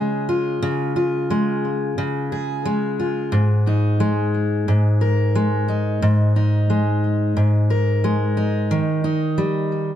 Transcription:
Already playing: C#3 G#3 F4 G#4
0.29 F4
0.62 C#3
0.96 F4
1.30 G#3
1.98 C#3
2.32 G#4
2.65 G#3
2.99 F4
3.32 G#2
3.67 D#4
4.00 G#3
4.68 G#2
5.01 A#4
5.35 G#3
5.68 D#4
6.02 G#2
6.36 D#4
6.70 G#3
7.37 G#2
7.70 A#4
8.04 G#3
8.37 D#4
8.71 D#3
9.04 D#4
9.38 G3

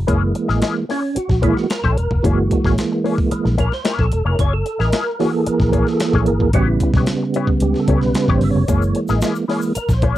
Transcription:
0.07 F#1 E3 G#3 A#3 E4 G#4 C#5, kick, closed hi-hat
0.35 muted clean electric guitar stroke, closed hi-hat
0.48 A1 A#3 E4 G#4 D#5, snare
0.61 A#3 E4 G#4 D#5, snare, closed hi-hat
0.76 muted clean electric guitar stroke
0.89 A#3 C#4 E4 G#4 C#5, snare, open hi-hat
1.02 muted clean electric guitar stroke
1.15 F#4, muted clean electric guitar stroke, muted fingered electric bass stroke, closed hi-hat
1.29 A#1, muted clean electric guitar stroke, kick, snare
1.42 E3 G#3 A#3 E4 G#4 C#5, kick, closed hi-hat
1.56 F#4, muted clean electric guitar stroke, snare
1.70 A#4, muted clean electric guitar stroke, snare, closed hi-hat
1.84 A#1 A#3 E4 G#4 A4 C#5, kick
1.97 E1 A#4, muted clean electric guitar stroke, closed hi-hat
2.11 F1, muted clean electric guitar stroke, kick
2.23 F#1 E3 G#3 A#3 E4 F#4 G#4 C#5, kick, closed hi-hat
2.51 muted clean electric guitar stroke, kick, closed hi-hat
2.65 A1 A#3 E4 G#4 C#5, kick, snare
2.78 snare, closed hi-hat
2.92 muted clean electric guitar stroke
3.04 A#3 E4 G#4 C#5, open hi-hat
3.17 muted clean electric guitar stroke, kick
3.31 E3 G#3 A#3, muted clean electric guitar stroke, muted fingered electric bass stroke, closed hi-hat
3.44 A#1, muted clean electric guitar stroke, snare
3.58 A#3 E4 G#4 A#4 C#5, kick, closed hi-hat
3.71 C5, muted clean electric guitar stroke, snare
3.85 A#3 E4 G#4 A#4 C#5, snare, closed hi-hat
3.99 A#1 A4, kick
4.12 E1, muted clean electric guitar stroke, closed hi-hat
4.25 F1 A#3 E4 G#4 A#4 C#5
4.39 F#1 A#3 E4 G#4 C#5, kick, closed hi-hat
4.53 A4
4.66 muted clean electric guitar stroke, closed hi-hat
4.79 A1 A#3 E4 G#4 A#4 D#5, snare
4.92 A#3 E4 G#4 D#5, snare, closed hi-hat
5.06 muted clean electric guitar stroke
5.19 E3 A#3 E4 F#4 G#4 C#5, snare, open hi-hat
5.33 A4
5.46 A#4, muted clean electric guitar stroke, muted fingered electric bass stroke, closed hi-hat
5.59 A#1, muted clean electric guitar stroke, kick, snare
5.72 A#3 E4 G#4 C#5, kick, closed hi-hat
5.87 A4, muted clean electric guitar stroke, snare
6.00 muted clean electric guitar stroke, snare, closed hi-hat
6.13 A#1 A#3 E4 G#4 C#5, kick
6.26 G1 A#4, closed hi-hat
6.40 G#1, muted clean electric guitar stroke, kick
6.53 A1 C#3 G3 B3 E4 F#4 G4 C#5, kick, closed hi-hat
6.67 E4
6.80 muted clean electric guitar stroke, kick, closed hi-hat
6.94 B1 B3 E4 G4 C#5, kick, snare
7.06 snare, closed hi-hat
7.23 muted clean electric guitar stroke
7.34 B3 E4 G4 C#5, closed hi-hat
7.47 muted clean electric guitar stroke, kick
7.60 C#2 G4, muted clean electric guitar stroke, closed hi-hat
7.74 muted clean electric guitar stroke, snare
7.80 A4
7.88 C#2 B3 E4 G4 C#5, kick, closed hi-hat
7.97 B4
8.01 B1, snare
8.15 muted clean electric guitar stroke, snare, closed hi-hat
8.28 A1 B3 E4 G4 C#5, kick
8.32 C5
8.41 G1 E5, muted clean electric guitar stroke, open hi-hat
8.50 C#5
8.55 F1, muted clean electric guitar stroke
8.68 F#1 E3 G#3 A#3 E4 G#4 C#5, kick, closed hi-hat, shaker
8.82 shaker
8.95 muted clean electric guitar stroke, closed hi-hat
9.08 A1 A#3 E4 G#4 D#5, snare, shaker
9.21 A#3 E4 G#4 D#5, snare, closed hi-hat, shaker
9.35 muted clean electric guitar stroke, shaker
9.48 E3 G#3 A#3 E4 G#4 C#5, snare, open hi-hat
9.62 muted clean electric guitar stroke, shaker
9.75 A#4, muted fingered electric bass stroke, muted clean electric guitar stroke, closed hi-hat, shaker
9.89 A#1, muted clean electric guitar stroke, kick, snare, shaker
9.93 C5
10.02 A#3 E4 G#4 C#5, kick, closed hi-hat
10.10 C#5

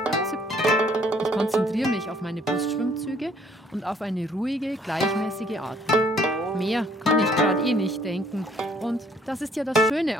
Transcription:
Already playing: A4 C5
0.06 G3
0.13 G4
0.50 A5 C6
0.58 D#5 G5
0.64 A3 C5 D5
0.68 A3 A4
0.79 A3
0.88 A3
0.95 A3
1.03 A3
1.12 A3
1.20 A3
1.25 A3
1.32 A3
1.40 A3
1.54 A3
1.84 G4
2.47 D3 D4
3.12 C#4
3.27 C4
5.00 G3 G4
5.89 A4
5.93 A3
6.17 G4
6.24 D#3
6.51 G3
7.06 D#4
7.11 D#3
7.19 C5 D5
7.26 A4
7.32 G4
7.37 D3 D4 D#4
8.59 G3
9.75 A3 A4

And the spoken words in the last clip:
akzeptiert. Ich konzentriere mich auf meine Brustschwimmzüge und auf eine ruhige, gleichmäßige Atmung. Mehr kann ich gerade eh nicht denken. Und das ist ja das Schöne